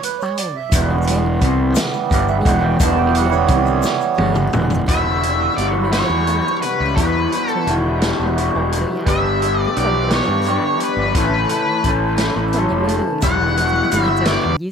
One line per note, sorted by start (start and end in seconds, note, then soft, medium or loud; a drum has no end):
0.03 0.21 B4 medium
0.03 closed hi-hat medium
0.03 shaker soft
0.19 0.38 C#5 medium
0.19 shaker soft
0.37 0.56 D5 medium
0.37 closed hi-hat medium
0.37 shaker soft
0.56 0.88 E5 medium
0.72 1.37 E1 loud
0.72 1.41 E2 loud
0.72 2.77 E3 medium
0.72 2.77 G3 medium
0.72 2.78 B3 medium
0.72 kick loud
0.72 closed hi-hat loud
0.72 shaker medium
1.07 closed hi-hat medium
1.41 1.74 C2 medium
1.41 1.76 C3 loud
1.41 kick loud
1.41 closed hi-hat medium
1.41 shaker soft
1.75 snare loud
1.75 closed hi-hat medium
1.75 shaker medium
1.93 shaker soft
2.11 2.43 G1 medium
2.11 2.45 G2 loud
2.11 2.28 D5 medium
2.11 kick loud
2.11 closed hi-hat medium
2.11 shaker soft
2.28 2.37 E5 medium
2.28 shaker soft
2.45 2.78 E1 loud
2.45 2.79 E2 medium
2.45 2.63 F#5 medium
2.45 kick loud
2.45 closed hi-hat medium
2.45 shaker soft
2.61 2.80 G5 loud
2.80 3.46 E1 loud
2.80 3.49 E2 loud
2.80 4.52 E3 medium
2.80 4.53 G3 medium
2.80 4.52 B3 medium
2.80 2.99 A5 loud
2.80 kick loud
2.80 closed hi-hat loud
2.80 shaker medium
2.97 3.15 G5 loud
3.15 3.34 F#5 medium
3.15 closed hi-hat medium
3.31 4.32 C#5 medium
3.31 shaker soft
3.48 3.82 C2 medium
3.48 3.83 C3 loud
3.48 kick loud
3.48 closed hi-hat medium
3.48 shaker soft
3.66 shaker soft
3.83 snare medium
3.83 shaker medium
4.01 shaker soft
4.18 4.51 G1 medium
4.18 4.53 G2 loud
4.18 high tom medium
4.35 mid tom medium
4.35 shaker soft
4.53 4.86 E1 loud
4.53 4.86 E2 loud
4.53 4.85 E3 medium
4.53 4.85 G3 soft
4.53 4.85 B3 medium
4.53 mid tom medium
4.53 shaker soft
4.70 floor tom medium
4.70 shaker soft
4.86 5.47 E1 medium
4.86 5.64 E2 medium
4.86 5.58 B2 medium
4.86 5.25 E3 medium
4.86 5.24 G3 medium
4.86 9.01 E4 medium
4.86 5.23 E4 loud
4.86 5.54 E5 loud
4.86 6.95 F#5 medium
4.86 kick loud
4.86 closed hi-hat medium
4.91 5.22 F#4 medium
5.23 5.57 E3 medium
5.23 5.58 G3 medium
5.23 5.60 E4 medium
5.23 5.60 F#4 medium
5.23 closed hi-hat medium
5.57 6.02 G1 medium
5.57 5.93 E3 medium
5.57 5.93 G3 medium
5.57 5.91 E4 medium
5.57 5.66 D5 medium
5.57 closed hi-hat medium
5.61 5.91 F#4 medium
5.92 6.64 E2 medium
5.92 6.63 B2 medium
5.92 6.25 E3 medium
5.92 6.27 G3 medium
5.92 6.27 E4 medium
5.92 6.28 F#4 medium
5.92 6.58 C#5 medium
5.92 snare medium
5.92 closed hi-hat medium
6.09 6.39 E2 medium
6.27 6.96 E3 medium
6.27 6.97 G3 medium
6.27 6.97 E4 medium
6.27 6.98 F#4 medium
6.27 closed hi-hat medium
6.62 6.95 B4 medium
6.62 closed hi-hat medium
6.80 6.95 C#2 medium
6.95 7.66 E2 medium
6.95 7.26 E2 medium
6.95 7.66 B2 medium
6.95 7.32 E3 medium
6.95 7.32 G3 medium
6.95 7.31 E4 medium
6.95 7.51 B4 medium
6.95 9.03 E5 medium
6.95 kick loud
6.95 closed hi-hat medium
6.99 7.29 F#4 medium
7.30 7.64 E3 soft
7.30 7.66 G3 medium
7.30 7.66 E4 medium
7.30 7.67 F#4 medium
7.30 closed hi-hat medium
7.51 7.71 A4 medium
7.65 8.11 E1 medium
7.65 8.00 E3 medium
7.65 8.00 G3 medium
7.65 7.99 E4 medium
7.65 7.98 F#4 medium
7.65 closed hi-hat medium
7.99 8.72 E2 medium
7.99 8.72 B2 medium
7.99 8.33 E3 medium
7.99 8.34 G3 medium
7.99 8.35 E4 medium
7.99 8.37 F#4 medium
7.99 snare loud
7.99 closed hi-hat medium
8.19 8.48 E1 medium
8.34 9.03 E3 medium
8.34 9.03 G3 medium
8.34 9.04 E4 medium
8.34 9.05 F#4 medium
8.34 closed hi-hat medium
8.55 8.84 E1 medium
8.72 closed hi-hat medium
9.04 9.65 G1 medium
9.04 9.74 G2 medium
9.04 9.75 D3 medium
9.04 9.41 G3 medium
9.04 9.41 B3 medium
9.04 9.40 D4 medium
9.04 11.13 D4 medium
9.04 9.38 G4 medium
9.04 11.13 B5 medium
9.04 kick loud
9.04 closed hi-hat medium
9.09 9.61 E5 loud
9.40 9.73 G3 medium
9.40 9.74 B3 medium
9.40 9.76 D4 medium
9.40 9.76 G4 medium
9.40 closed hi-hat medium
9.61 9.78 D5 loud
9.74 10.20 B1 medium
9.74 10.10 G3 medium
9.74 10.09 B3 medium
9.74 10.08 D4 medium
9.74 10.08 G4 medium
9.74 closed hi-hat medium
9.78 10.09 D5 medium
10.09 10.81 G2 medium
10.09 10.81 D3 medium
10.09 10.43 G3 medium
10.09 10.44 B3 medium
10.09 10.45 D4 medium
10.09 10.46 G4 medium
10.09 snare loud
10.09 closed hi-hat medium
10.14 10.84 C#5 medium
10.28 10.57 G2 medium
10.44 11.12 G3 medium
10.44 11.12 B3 medium
10.44 11.13 D4 medium
10.44 11.14 G4 medium
10.44 closed hi-hat medium
10.80 11.14 B4 medium
10.80 closed hi-hat medium
10.96 11.11 G1 medium
11.14 11.44 A1 medium
11.14 11.84 A2 medium
11.14 11.83 E3 medium
11.14 11.52 A3 medium
11.14 11.50 C#4 medium
11.14 13.22 E4 medium
11.14 11.48 A4 medium
11.14 11.89 B4 medium
11.14 13.22 C#5 medium
11.14 13.22 A5 medium
11.14 kick loud
11.14 closed hi-hat medium
11.49 11.83 A3 soft
11.49 11.84 C#4 medium
11.49 11.86 A4 medium
11.49 closed hi-hat medium
11.83 12.28 A1 medium
11.83 12.20 E3 medium
11.83 12.19 A3 medium
11.83 12.18 C#4 medium
11.83 12.16 A4 medium
11.83 kick medium
11.83 closed hi-hat medium
12.17 12.89 A2 medium
12.17 12.53 E3 medium
12.17 12.53 A3 medium
12.17 12.54 C#4 medium
12.17 12.55 A4 medium
12.17 snare loud
12.17 closed hi-hat medium
12.36 12.65 A1 medium
12.53 13.22 E3 medium
12.53 13.21 A3 medium
12.53 13.22 C#4 medium
12.53 13.22 A4 medium
12.53 closed hi-hat medium
12.70 12.99 F1 medium
12.88 closed hi-hat medium
13.21 13.81 E1 medium
13.21 13.99 E2 medium
13.21 13.92 B2 medium
13.21 13.59 E3 medium
13.21 13.59 G3 medium
13.21 14.57 E4 medium
13.21 13.58 E4 medium
13.21 13.56 F#4 loud
13.21 14.57 E5 medium
13.21 13.88 F#5 medium
13.21 14.57 B5 medium
13.21 kick loud
13.21 closed hi-hat medium
13.21 shaker medium
13.56 13.91 E3 medium
13.56 13.93 G3 medium
13.56 13.94 E4 medium
13.56 13.95 F#4 medium
13.56 closed hi-hat medium
13.56 shaker soft
13.91 14.36 G1 medium
13.91 14.28 E3 medium
13.91 14.28 G3 medium
13.91 14.27 E4 medium
13.91 14.27 E5 medium
13.91 closed hi-hat medium
13.91 shaker medium
13.96 14.26 F#4 medium
14.25 14.57 E3 medium
14.25 14.57 G3 medium
14.25 14.57 E4 medium
14.25 14.57 F#4 medium
14.25 14.57 D5 medium
14.25 snare loud
14.25 closed hi-hat medium
14.30 14.57 E2 medium
14.30 14.57 B2 medium
14.45 14.57 E2 medium